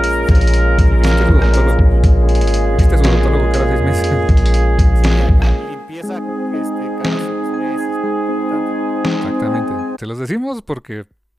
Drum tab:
HH |x-----------x--x--x--x--x-----------x-----------x-----------------------x-----------------------|x-----------x--x--x--x--x-----------x-----------x-----------------------x-----------------------|x-----------x---x---x---x-----------x-----------x-----------------------------------------------|------------------------------------------------------------------------------------------------|
SD |------------------------------------------------o-----------------r-----------------------------|------------------------------------------------o-----------------------------------------------|------------------------------------------------o-----------------r-----------------------------|------------------------------------------------o-----------------------------------------------|
BD |------------o-----------------------o-----------------------o-----------------------o-----------|o-----------------------------------o-----------------------------------------------------------|------------o-----------------------o-----------------------o-----------------------------------|------------------------------------------------------------------------------------------------|

HH |------------------------------------------------------------------------------------------------|
SD |------------------------------------------------o-----------------------------------------------|
BD |------------------------------------------------------------------------------------------------|